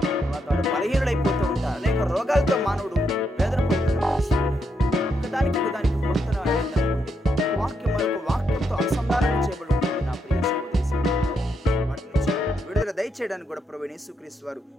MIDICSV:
0, 0, Header, 1, 6, 480
1, 0, Start_track
1, 0, Tempo, 612870
1, 1459, Time_signature, 4, 2, 24, 8
1, 10044, End_track
2, 0, Start_track
2, 0, Title_t, "Clean electric guitar"
2, 0, Program_c, 0, 27
2, 26, Note_on_c, 0, 63, 93
2, 35, Note_on_c, 0, 65, 100
2, 39, Note_on_c, 0, 73, 97
2, 143, Note_off_c, 0, 63, 0
2, 148, Note_off_c, 0, 65, 0
2, 150, Note_off_c, 0, 73, 0
2, 406, Note_on_c, 0, 73, 57
2, 418, Note_on_c, 0, 65, 57
2, 422, Note_on_c, 0, 63, 51
2, 468, Note_off_c, 0, 73, 0
2, 474, Note_off_c, 0, 65, 0
2, 476, Note_off_c, 0, 63, 0
2, 499, Note_on_c, 0, 63, 73
2, 509, Note_on_c, 0, 65, 93
2, 513, Note_on_c, 0, 71, 109
2, 620, Note_off_c, 0, 63, 0
2, 625, Note_off_c, 0, 65, 0
2, 627, Note_off_c, 0, 71, 0
2, 883, Note_on_c, 0, 71, 53
2, 892, Note_on_c, 0, 65, 49
2, 895, Note_on_c, 0, 63, 53
2, 946, Note_off_c, 0, 71, 0
2, 951, Note_off_c, 0, 65, 0
2, 952, Note_off_c, 0, 63, 0
2, 975, Note_on_c, 0, 63, 90
2, 984, Note_on_c, 0, 65, 85
2, 989, Note_on_c, 0, 71, 85
2, 1202, Note_off_c, 0, 63, 0
2, 1206, Note_off_c, 0, 65, 0
2, 1208, Note_off_c, 0, 71, 0
2, 1455, Note_on_c, 0, 64, 80
2, 1464, Note_on_c, 0, 69, 86
2, 1471, Note_on_c, 0, 73, 83
2, 1578, Note_off_c, 0, 64, 0
2, 1582, Note_off_c, 0, 69, 0
2, 1585, Note_off_c, 0, 73, 0
2, 1843, Note_on_c, 0, 73, 62
2, 1848, Note_on_c, 0, 69, 52
2, 1857, Note_on_c, 0, 64, 52
2, 1906, Note_off_c, 0, 73, 0
2, 1908, Note_off_c, 0, 69, 0
2, 1913, Note_off_c, 0, 64, 0
2, 1934, Note_on_c, 0, 64, 99
2, 1944, Note_on_c, 0, 69, 112
2, 1950, Note_on_c, 0, 75, 99
2, 2057, Note_off_c, 0, 64, 0
2, 2061, Note_off_c, 0, 69, 0
2, 2065, Note_off_c, 0, 75, 0
2, 2321, Note_on_c, 0, 75, 59
2, 2331, Note_on_c, 0, 69, 61
2, 2336, Note_on_c, 0, 64, 51
2, 2384, Note_off_c, 0, 75, 0
2, 2389, Note_off_c, 0, 69, 0
2, 2392, Note_off_c, 0, 64, 0
2, 2412, Note_on_c, 0, 64, 85
2, 2418, Note_on_c, 0, 69, 100
2, 2427, Note_on_c, 0, 73, 96
2, 2535, Note_off_c, 0, 64, 0
2, 2538, Note_off_c, 0, 69, 0
2, 2543, Note_off_c, 0, 73, 0
2, 2808, Note_on_c, 0, 73, 53
2, 2816, Note_on_c, 0, 69, 51
2, 2824, Note_on_c, 0, 64, 45
2, 2868, Note_off_c, 0, 73, 0
2, 2872, Note_off_c, 0, 69, 0
2, 2876, Note_off_c, 0, 64, 0
2, 2894, Note_on_c, 0, 64, 82
2, 2902, Note_on_c, 0, 69, 74
2, 2910, Note_on_c, 0, 73, 83
2, 3120, Note_off_c, 0, 64, 0
2, 3124, Note_off_c, 0, 69, 0
2, 3128, Note_off_c, 0, 73, 0
2, 3374, Note_on_c, 0, 63, 76
2, 3383, Note_on_c, 0, 65, 83
2, 3390, Note_on_c, 0, 71, 96
2, 3496, Note_off_c, 0, 63, 0
2, 3500, Note_off_c, 0, 65, 0
2, 3504, Note_off_c, 0, 71, 0
2, 3757, Note_on_c, 0, 71, 62
2, 3768, Note_on_c, 0, 65, 46
2, 3774, Note_on_c, 0, 63, 46
2, 3822, Note_off_c, 0, 71, 0
2, 3827, Note_off_c, 0, 65, 0
2, 3830, Note_off_c, 0, 63, 0
2, 3856, Note_on_c, 0, 63, 97
2, 3863, Note_on_c, 0, 65, 101
2, 3868, Note_on_c, 0, 73, 108
2, 3977, Note_off_c, 0, 63, 0
2, 3980, Note_off_c, 0, 65, 0
2, 3982, Note_off_c, 0, 73, 0
2, 4242, Note_on_c, 0, 73, 63
2, 4249, Note_on_c, 0, 65, 53
2, 4254, Note_on_c, 0, 63, 44
2, 4304, Note_off_c, 0, 73, 0
2, 4308, Note_off_c, 0, 65, 0
2, 4310, Note_off_c, 0, 63, 0
2, 4336, Note_on_c, 0, 63, 88
2, 4346, Note_on_c, 0, 65, 98
2, 4352, Note_on_c, 0, 71, 96
2, 4456, Note_off_c, 0, 63, 0
2, 4461, Note_off_c, 0, 65, 0
2, 4464, Note_off_c, 0, 71, 0
2, 4721, Note_on_c, 0, 71, 61
2, 4730, Note_on_c, 0, 65, 54
2, 4735, Note_on_c, 0, 63, 47
2, 4783, Note_off_c, 0, 71, 0
2, 4788, Note_off_c, 0, 65, 0
2, 4790, Note_off_c, 0, 63, 0
2, 5051, Note_on_c, 0, 63, 90
2, 5058, Note_on_c, 0, 65, 91
2, 5066, Note_on_c, 0, 71, 98
2, 5190, Note_off_c, 0, 71, 0
2, 5204, Note_off_c, 0, 65, 0
2, 5227, Note_off_c, 0, 63, 0
2, 5299, Note_on_c, 0, 64, 80
2, 5303, Note_on_c, 0, 69, 90
2, 5310, Note_on_c, 0, 73, 81
2, 5417, Note_off_c, 0, 64, 0
2, 5420, Note_off_c, 0, 69, 0
2, 5423, Note_off_c, 0, 73, 0
2, 5682, Note_on_c, 0, 73, 59
2, 5686, Note_on_c, 0, 69, 51
2, 5693, Note_on_c, 0, 64, 45
2, 5744, Note_off_c, 0, 73, 0
2, 5745, Note_off_c, 0, 69, 0
2, 5749, Note_off_c, 0, 64, 0
2, 5779, Note_on_c, 0, 64, 83
2, 5783, Note_on_c, 0, 69, 95
2, 5791, Note_on_c, 0, 75, 101
2, 5898, Note_off_c, 0, 64, 0
2, 5899, Note_off_c, 0, 69, 0
2, 5903, Note_off_c, 0, 75, 0
2, 6167, Note_on_c, 0, 75, 60
2, 6172, Note_on_c, 0, 69, 59
2, 6180, Note_on_c, 0, 64, 41
2, 6226, Note_off_c, 0, 75, 0
2, 6228, Note_off_c, 0, 69, 0
2, 6232, Note_off_c, 0, 64, 0
2, 6253, Note_on_c, 0, 64, 84
2, 6264, Note_on_c, 0, 69, 91
2, 6268, Note_on_c, 0, 73, 99
2, 6374, Note_off_c, 0, 64, 0
2, 6380, Note_off_c, 0, 69, 0
2, 6382, Note_off_c, 0, 73, 0
2, 6647, Note_on_c, 0, 73, 67
2, 6653, Note_on_c, 0, 69, 57
2, 6662, Note_on_c, 0, 64, 55
2, 6706, Note_off_c, 0, 73, 0
2, 6709, Note_off_c, 0, 69, 0
2, 6713, Note_off_c, 0, 64, 0
2, 6877, Note_on_c, 0, 73, 82
2, 6886, Note_on_c, 0, 69, 84
2, 6890, Note_on_c, 0, 64, 79
2, 6958, Note_off_c, 0, 73, 0
2, 6963, Note_off_c, 0, 69, 0
2, 6965, Note_off_c, 0, 64, 0
2, 7207, Note_on_c, 0, 63, 84
2, 7214, Note_on_c, 0, 65, 86
2, 7223, Note_on_c, 0, 71, 91
2, 7384, Note_off_c, 0, 63, 0
2, 7388, Note_off_c, 0, 65, 0
2, 7393, Note_off_c, 0, 71, 0
2, 7591, Note_on_c, 0, 71, 57
2, 7597, Note_on_c, 0, 65, 59
2, 7603, Note_on_c, 0, 63, 49
2, 7658, Note_off_c, 0, 71, 0
2, 7661, Note_off_c, 0, 65, 0
2, 7664, Note_off_c, 0, 63, 0
2, 7685, Note_on_c, 0, 63, 91
2, 7693, Note_on_c, 0, 65, 87
2, 7701, Note_on_c, 0, 73, 91
2, 7811, Note_off_c, 0, 63, 0
2, 7815, Note_off_c, 0, 65, 0
2, 7818, Note_off_c, 0, 73, 0
2, 8072, Note_on_c, 0, 73, 56
2, 8079, Note_on_c, 0, 65, 53
2, 8086, Note_on_c, 0, 63, 51
2, 8138, Note_off_c, 0, 73, 0
2, 8142, Note_off_c, 0, 65, 0
2, 8146, Note_off_c, 0, 63, 0
2, 8161, Note_on_c, 0, 63, 80
2, 8164, Note_on_c, 0, 65, 78
2, 8173, Note_on_c, 0, 71, 91
2, 8289, Note_off_c, 0, 63, 0
2, 8290, Note_off_c, 0, 65, 0
2, 8295, Note_off_c, 0, 71, 0
2, 8549, Note_on_c, 0, 71, 60
2, 8561, Note_on_c, 0, 65, 61
2, 8567, Note_on_c, 0, 63, 50
2, 8617, Note_off_c, 0, 71, 0
2, 8623, Note_off_c, 0, 65, 0
2, 8626, Note_off_c, 0, 63, 0
2, 8643, Note_on_c, 0, 63, 80
2, 8651, Note_on_c, 0, 65, 80
2, 8658, Note_on_c, 0, 71, 93
2, 8874, Note_off_c, 0, 63, 0
2, 8878, Note_off_c, 0, 65, 0
2, 8882, Note_off_c, 0, 71, 0
2, 9128, Note_on_c, 0, 64, 92
2, 9133, Note_on_c, 0, 69, 84
2, 9139, Note_on_c, 0, 73, 96
2, 9252, Note_off_c, 0, 64, 0
2, 9255, Note_off_c, 0, 69, 0
2, 9258, Note_off_c, 0, 73, 0
2, 9510, Note_on_c, 0, 73, 60
2, 9518, Note_on_c, 0, 69, 58
2, 9524, Note_on_c, 0, 64, 46
2, 9578, Note_off_c, 0, 73, 0
2, 9582, Note_off_c, 0, 69, 0
2, 9585, Note_off_c, 0, 64, 0
2, 9609, Note_on_c, 0, 64, 85
2, 9615, Note_on_c, 0, 69, 96
2, 9623, Note_on_c, 0, 75, 106
2, 9786, Note_off_c, 0, 64, 0
2, 9789, Note_off_c, 0, 69, 0
2, 9793, Note_off_c, 0, 75, 0
2, 9994, Note_on_c, 0, 75, 65
2, 10002, Note_on_c, 0, 69, 54
2, 10009, Note_on_c, 0, 64, 47
2, 10044, Note_off_c, 0, 64, 0
2, 10044, Note_off_c, 0, 69, 0
2, 10044, Note_off_c, 0, 75, 0
2, 10044, End_track
3, 0, Start_track
3, 0, Title_t, "Fingered electric bass"
3, 0, Program_c, 1, 33
3, 167, Note_on_c, 1, 37, 97
3, 240, Note_off_c, 1, 37, 0
3, 396, Note_on_c, 1, 41, 77
3, 473, Note_off_c, 1, 41, 0
3, 737, Note_on_c, 1, 37, 101
3, 973, Note_off_c, 1, 37, 0
3, 973, Note_on_c, 1, 35, 90
3, 1086, Note_off_c, 1, 35, 0
3, 1220, Note_on_c, 1, 34, 88
3, 1330, Note_off_c, 1, 34, 0
3, 1456, Note_on_c, 1, 35, 103
3, 1642, Note_off_c, 1, 35, 0
3, 1844, Note_on_c, 1, 37, 94
3, 1918, Note_off_c, 1, 37, 0
3, 2090, Note_on_c, 1, 30, 93
3, 2161, Note_off_c, 1, 30, 0
3, 2319, Note_on_c, 1, 33, 76
3, 2394, Note_off_c, 1, 33, 0
3, 2657, Note_on_c, 1, 30, 108
3, 2900, Note_off_c, 1, 30, 0
3, 2900, Note_on_c, 1, 28, 93
3, 3147, Note_off_c, 1, 28, 0
3, 3147, Note_on_c, 1, 30, 83
3, 3254, Note_off_c, 1, 30, 0
3, 3376, Note_on_c, 1, 37, 110
3, 3561, Note_off_c, 1, 37, 0
3, 3762, Note_on_c, 1, 35, 92
3, 3835, Note_off_c, 1, 35, 0
3, 3999, Note_on_c, 1, 37, 83
3, 4073, Note_off_c, 1, 37, 0
3, 4236, Note_on_c, 1, 41, 68
3, 4311, Note_off_c, 1, 41, 0
3, 4575, Note_on_c, 1, 37, 93
3, 4814, Note_off_c, 1, 37, 0
3, 4814, Note_on_c, 1, 35, 87
3, 4925, Note_off_c, 1, 35, 0
3, 5053, Note_on_c, 1, 34, 82
3, 5165, Note_off_c, 1, 34, 0
3, 5296, Note_on_c, 1, 35, 102
3, 5481, Note_off_c, 1, 35, 0
3, 5685, Note_on_c, 1, 37, 95
3, 5756, Note_off_c, 1, 37, 0
3, 5917, Note_on_c, 1, 30, 99
3, 5992, Note_off_c, 1, 30, 0
3, 6156, Note_on_c, 1, 33, 79
3, 6231, Note_off_c, 1, 33, 0
3, 6498, Note_on_c, 1, 30, 90
3, 6682, Note_off_c, 1, 30, 0
3, 6735, Note_on_c, 1, 30, 90
3, 6846, Note_off_c, 1, 30, 0
3, 6971, Note_on_c, 1, 35, 81
3, 7119, Note_off_c, 1, 35, 0
3, 7119, Note_on_c, 1, 36, 96
3, 7193, Note_off_c, 1, 36, 0
3, 7217, Note_on_c, 1, 37, 108
3, 7401, Note_off_c, 1, 37, 0
3, 7601, Note_on_c, 1, 35, 98
3, 7674, Note_off_c, 1, 35, 0
3, 7838, Note_on_c, 1, 37, 85
3, 7912, Note_off_c, 1, 37, 0
3, 8074, Note_on_c, 1, 41, 76
3, 8150, Note_off_c, 1, 41, 0
3, 8415, Note_on_c, 1, 37, 92
3, 8654, Note_off_c, 1, 37, 0
3, 8654, Note_on_c, 1, 35, 87
3, 8766, Note_off_c, 1, 35, 0
3, 8895, Note_on_c, 1, 34, 87
3, 9006, Note_off_c, 1, 34, 0
3, 9135, Note_on_c, 1, 35, 105
3, 9321, Note_off_c, 1, 35, 0
3, 9519, Note_on_c, 1, 37, 102
3, 9593, Note_off_c, 1, 37, 0
3, 9762, Note_on_c, 1, 30, 92
3, 9835, Note_off_c, 1, 30, 0
3, 9993, Note_on_c, 1, 33, 84
3, 10044, Note_off_c, 1, 33, 0
3, 10044, End_track
4, 0, Start_track
4, 0, Title_t, "Muted clean electric guitar strokes"
4, 263, Note_on_c, 9, 29, 32
4, 341, Note_off_c, 9, 29, 0
4, 740, Note_on_c, 9, 29, 38
4, 819, Note_off_c, 9, 29, 0
4, 1219, Note_on_c, 9, 29, 46
4, 1297, Note_off_c, 9, 29, 0
4, 1365, Note_on_c, 9, 29, 40
4, 1444, Note_off_c, 9, 29, 0
4, 1699, Note_on_c, 9, 29, 40
4, 1777, Note_off_c, 9, 29, 0
4, 2179, Note_on_c, 9, 29, 35
4, 2257, Note_off_c, 9, 29, 0
4, 2655, Note_on_c, 9, 29, 42
4, 2733, Note_off_c, 9, 29, 0
4, 3133, Note_on_c, 9, 29, 44
4, 3211, Note_off_c, 9, 29, 0
4, 3281, Note_on_c, 9, 29, 47
4, 3359, Note_off_c, 9, 29, 0
4, 3615, Note_on_c, 9, 29, 43
4, 3693, Note_off_c, 9, 29, 0
4, 4097, Note_on_c, 9, 29, 33
4, 4175, Note_off_c, 9, 29, 0
4, 4575, Note_on_c, 9, 29, 46
4, 4653, Note_off_c, 9, 29, 0
4, 4816, Note_on_c, 9, 29, 41
4, 4894, Note_off_c, 9, 29, 0
4, 4961, Note_on_c, 9, 29, 44
4, 5040, Note_off_c, 9, 29, 0
4, 5200, Note_on_c, 9, 29, 44
4, 5278, Note_off_c, 9, 29, 0
4, 5540, Note_on_c, 9, 29, 39
4, 5618, Note_off_c, 9, 29, 0
4, 6023, Note_on_c, 9, 29, 31
4, 6102, Note_off_c, 9, 29, 0
4, 6502, Note_on_c, 9, 29, 36
4, 6580, Note_off_c, 9, 29, 0
4, 6738, Note_on_c, 9, 29, 30
4, 6816, Note_off_c, 9, 29, 0
4, 6989, Note_on_c, 9, 29, 51
4, 7067, Note_off_c, 9, 29, 0
4, 7124, Note_on_c, 9, 29, 43
4, 7203, Note_off_c, 9, 29, 0
4, 7455, Note_on_c, 9, 29, 48
4, 7533, Note_off_c, 9, 29, 0
4, 7929, Note_on_c, 9, 29, 37
4, 8007, Note_off_c, 9, 29, 0
4, 8403, Note_on_c, 9, 29, 41
4, 8482, Note_off_c, 9, 29, 0
4, 8887, Note_on_c, 9, 29, 48
4, 8965, Note_off_c, 9, 29, 0
4, 9035, Note_on_c, 9, 29, 40
4, 9113, Note_off_c, 9, 29, 0
4, 9374, Note_on_c, 9, 29, 47
4, 9453, Note_off_c, 9, 29, 0
4, 9848, Note_on_c, 9, 29, 35
4, 9926, Note_off_c, 9, 29, 0
4, 10044, End_track
5, 0, Start_track
5, 0, Title_t, "Muted fingered electric bass strokes"
5, 23, Note_on_c, 9, 29, 48
5, 101, Note_off_c, 9, 29, 0
5, 1945, Note_on_c, 9, 29, 44
5, 2023, Note_off_c, 9, 29, 0
5, 3859, Note_on_c, 9, 29, 49
5, 3937, Note_off_c, 9, 29, 0
5, 5773, Note_on_c, 9, 29, 48
5, 5851, Note_off_c, 9, 29, 0
5, 7695, Note_on_c, 9, 29, 43
5, 7774, Note_off_c, 9, 29, 0
5, 10044, End_track
6, 0, Start_track
6, 0, Title_t, "Drums"
6, 15, Note_on_c, 9, 42, 78
6, 23, Note_on_c, 9, 38, 108
6, 94, Note_off_c, 9, 42, 0
6, 101, Note_off_c, 9, 38, 0
6, 259, Note_on_c, 9, 42, 63
6, 266, Note_on_c, 9, 38, 31
6, 337, Note_off_c, 9, 42, 0
6, 345, Note_off_c, 9, 38, 0
6, 396, Note_on_c, 9, 36, 85
6, 474, Note_off_c, 9, 36, 0
6, 497, Note_on_c, 9, 42, 85
6, 576, Note_off_c, 9, 42, 0
6, 736, Note_on_c, 9, 36, 103
6, 738, Note_on_c, 9, 42, 88
6, 744, Note_on_c, 9, 38, 35
6, 814, Note_off_c, 9, 36, 0
6, 816, Note_off_c, 9, 42, 0
6, 822, Note_off_c, 9, 38, 0
6, 978, Note_on_c, 9, 42, 77
6, 986, Note_on_c, 9, 38, 110
6, 1057, Note_off_c, 9, 42, 0
6, 1064, Note_off_c, 9, 38, 0
6, 1116, Note_on_c, 9, 36, 97
6, 1124, Note_on_c, 9, 42, 58
6, 1195, Note_off_c, 9, 36, 0
6, 1202, Note_off_c, 9, 42, 0
6, 1218, Note_on_c, 9, 46, 83
6, 1296, Note_off_c, 9, 46, 0
6, 1453, Note_on_c, 9, 42, 86
6, 1455, Note_on_c, 9, 36, 108
6, 1532, Note_off_c, 9, 42, 0
6, 1534, Note_off_c, 9, 36, 0
6, 1694, Note_on_c, 9, 42, 74
6, 1772, Note_off_c, 9, 42, 0
6, 1844, Note_on_c, 9, 36, 81
6, 1845, Note_on_c, 9, 42, 54
6, 1922, Note_off_c, 9, 36, 0
6, 1923, Note_off_c, 9, 42, 0
6, 1938, Note_on_c, 9, 42, 86
6, 1945, Note_on_c, 9, 38, 117
6, 2016, Note_off_c, 9, 42, 0
6, 2024, Note_off_c, 9, 38, 0
6, 2178, Note_on_c, 9, 42, 64
6, 2256, Note_off_c, 9, 42, 0
6, 2318, Note_on_c, 9, 36, 99
6, 2397, Note_off_c, 9, 36, 0
6, 2421, Note_on_c, 9, 42, 98
6, 2499, Note_off_c, 9, 42, 0
6, 2658, Note_on_c, 9, 36, 89
6, 2659, Note_on_c, 9, 42, 85
6, 2665, Note_on_c, 9, 38, 42
6, 2736, Note_off_c, 9, 36, 0
6, 2738, Note_off_c, 9, 42, 0
6, 2744, Note_off_c, 9, 38, 0
6, 2809, Note_on_c, 9, 36, 96
6, 2887, Note_off_c, 9, 36, 0
6, 2901, Note_on_c, 9, 42, 80
6, 2908, Note_on_c, 9, 38, 95
6, 2979, Note_off_c, 9, 42, 0
6, 2987, Note_off_c, 9, 38, 0
6, 3038, Note_on_c, 9, 36, 101
6, 3045, Note_on_c, 9, 42, 56
6, 3116, Note_off_c, 9, 36, 0
6, 3123, Note_off_c, 9, 42, 0
6, 3141, Note_on_c, 9, 46, 75
6, 3220, Note_off_c, 9, 46, 0
6, 3281, Note_on_c, 9, 36, 90
6, 3359, Note_off_c, 9, 36, 0
6, 3377, Note_on_c, 9, 36, 118
6, 3378, Note_on_c, 9, 42, 84
6, 3455, Note_off_c, 9, 36, 0
6, 3456, Note_off_c, 9, 42, 0
6, 3618, Note_on_c, 9, 42, 67
6, 3696, Note_off_c, 9, 42, 0
6, 3764, Note_on_c, 9, 36, 89
6, 3765, Note_on_c, 9, 42, 49
6, 3843, Note_off_c, 9, 36, 0
6, 3844, Note_off_c, 9, 42, 0
6, 3856, Note_on_c, 9, 42, 86
6, 3864, Note_on_c, 9, 38, 116
6, 3935, Note_off_c, 9, 42, 0
6, 3942, Note_off_c, 9, 38, 0
6, 4097, Note_on_c, 9, 42, 64
6, 4105, Note_on_c, 9, 38, 31
6, 4175, Note_off_c, 9, 42, 0
6, 4183, Note_off_c, 9, 38, 0
6, 4236, Note_on_c, 9, 36, 95
6, 4314, Note_off_c, 9, 36, 0
6, 4336, Note_on_c, 9, 42, 88
6, 4414, Note_off_c, 9, 42, 0
6, 4575, Note_on_c, 9, 36, 103
6, 4578, Note_on_c, 9, 42, 78
6, 4584, Note_on_c, 9, 38, 39
6, 4653, Note_off_c, 9, 36, 0
6, 4657, Note_off_c, 9, 42, 0
6, 4663, Note_off_c, 9, 38, 0
6, 4814, Note_on_c, 9, 42, 79
6, 4822, Note_on_c, 9, 38, 112
6, 4893, Note_off_c, 9, 42, 0
6, 4900, Note_off_c, 9, 38, 0
6, 4953, Note_on_c, 9, 36, 100
6, 4956, Note_on_c, 9, 42, 57
6, 5031, Note_off_c, 9, 36, 0
6, 5034, Note_off_c, 9, 42, 0
6, 5059, Note_on_c, 9, 46, 78
6, 5138, Note_off_c, 9, 46, 0
6, 5296, Note_on_c, 9, 36, 112
6, 5296, Note_on_c, 9, 42, 85
6, 5374, Note_off_c, 9, 36, 0
6, 5374, Note_off_c, 9, 42, 0
6, 5541, Note_on_c, 9, 42, 72
6, 5619, Note_off_c, 9, 42, 0
6, 5683, Note_on_c, 9, 36, 98
6, 5684, Note_on_c, 9, 42, 49
6, 5762, Note_off_c, 9, 36, 0
6, 5762, Note_off_c, 9, 42, 0
6, 5775, Note_on_c, 9, 42, 86
6, 5782, Note_on_c, 9, 38, 120
6, 5853, Note_off_c, 9, 42, 0
6, 5861, Note_off_c, 9, 38, 0
6, 6017, Note_on_c, 9, 42, 65
6, 6095, Note_off_c, 9, 42, 0
6, 6157, Note_on_c, 9, 36, 88
6, 6235, Note_off_c, 9, 36, 0
6, 6255, Note_on_c, 9, 42, 94
6, 6334, Note_off_c, 9, 42, 0
6, 6496, Note_on_c, 9, 36, 92
6, 6497, Note_on_c, 9, 42, 87
6, 6504, Note_on_c, 9, 38, 39
6, 6574, Note_off_c, 9, 36, 0
6, 6576, Note_off_c, 9, 42, 0
6, 6582, Note_off_c, 9, 38, 0
6, 6646, Note_on_c, 9, 36, 88
6, 6725, Note_off_c, 9, 36, 0
6, 6744, Note_on_c, 9, 38, 52
6, 6823, Note_off_c, 9, 38, 0
6, 6893, Note_on_c, 9, 38, 65
6, 6971, Note_off_c, 9, 38, 0
6, 6987, Note_on_c, 9, 38, 94
6, 7065, Note_off_c, 9, 38, 0
6, 7130, Note_on_c, 9, 38, 84
6, 7208, Note_off_c, 9, 38, 0
6, 7217, Note_on_c, 9, 36, 114
6, 7217, Note_on_c, 9, 42, 85
6, 7295, Note_off_c, 9, 42, 0
6, 7296, Note_off_c, 9, 36, 0
6, 7457, Note_on_c, 9, 42, 68
6, 7535, Note_off_c, 9, 42, 0
6, 7601, Note_on_c, 9, 42, 48
6, 7604, Note_on_c, 9, 36, 89
6, 7680, Note_off_c, 9, 42, 0
6, 7682, Note_off_c, 9, 36, 0
6, 7694, Note_on_c, 9, 42, 81
6, 7701, Note_on_c, 9, 38, 112
6, 7772, Note_off_c, 9, 42, 0
6, 7780, Note_off_c, 9, 38, 0
6, 7935, Note_on_c, 9, 42, 64
6, 7943, Note_on_c, 9, 38, 35
6, 8013, Note_off_c, 9, 42, 0
6, 8021, Note_off_c, 9, 38, 0
6, 8075, Note_on_c, 9, 36, 82
6, 8153, Note_off_c, 9, 36, 0
6, 8173, Note_on_c, 9, 42, 86
6, 8252, Note_off_c, 9, 42, 0
6, 8414, Note_on_c, 9, 36, 99
6, 8416, Note_on_c, 9, 42, 85
6, 8422, Note_on_c, 9, 38, 39
6, 8493, Note_off_c, 9, 36, 0
6, 8494, Note_off_c, 9, 42, 0
6, 8500, Note_off_c, 9, 38, 0
6, 8652, Note_on_c, 9, 42, 70
6, 8659, Note_on_c, 9, 38, 100
6, 8730, Note_off_c, 9, 42, 0
6, 8737, Note_off_c, 9, 38, 0
6, 8794, Note_on_c, 9, 36, 90
6, 8800, Note_on_c, 9, 42, 57
6, 8872, Note_off_c, 9, 36, 0
6, 8879, Note_off_c, 9, 42, 0
6, 8898, Note_on_c, 9, 46, 79
6, 8976, Note_off_c, 9, 46, 0
6, 9136, Note_on_c, 9, 36, 116
6, 9138, Note_on_c, 9, 42, 84
6, 9214, Note_off_c, 9, 36, 0
6, 9216, Note_off_c, 9, 42, 0
6, 9379, Note_on_c, 9, 42, 67
6, 9457, Note_off_c, 9, 42, 0
6, 9521, Note_on_c, 9, 42, 54
6, 9522, Note_on_c, 9, 36, 93
6, 9600, Note_off_c, 9, 36, 0
6, 9600, Note_off_c, 9, 42, 0
6, 9613, Note_on_c, 9, 42, 79
6, 9621, Note_on_c, 9, 38, 114
6, 9692, Note_off_c, 9, 42, 0
6, 9699, Note_off_c, 9, 38, 0
6, 9853, Note_on_c, 9, 42, 69
6, 9931, Note_off_c, 9, 42, 0
6, 9994, Note_on_c, 9, 36, 98
6, 10044, Note_off_c, 9, 36, 0
6, 10044, End_track
0, 0, End_of_file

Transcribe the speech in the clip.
తర్వాత వారు బలహీనులైపోతూ ఉంటారు. అనేక రోగాలతో మానవుడు వేదన పడుతున్న పరిస్థితులు ఉంటాయి. ఒకదానికి ఒకదానికి పొంతన అయ్యిందనుకుంటే ఒక వాక్యం మరొక వాక్యంతో అనుసంధానంగా చేయబడి ఉంటుంది. నా ప్రియ సహోదరి సహోదరులారా వాటి నుంచి విడుదల దయచేయడానికి కూడా ప్రభు యేసుక్రీస్తు వారు